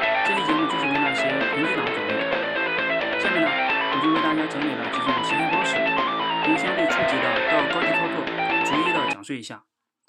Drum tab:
HH |o---o---o---o---|o---o---o---o---|o---o---o---o---|o---o---o---o---|
SD |----o-------o---|----o-------o---|----o-------o---|----o-------o---|
BD |o-oo----o-oo----|o-oo----o-oo----|o-oo----o-oo----|o-oo----o-oo----|

HH |o---o---o---o---|
SD |----o-------o---|
BD |o-oo----o-oo----|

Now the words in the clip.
这期节目就是为那些囤积党准备的。下面呢，我就为大家整理了几种实现方式，从相对初级的到高级操作，逐一的讲述一下。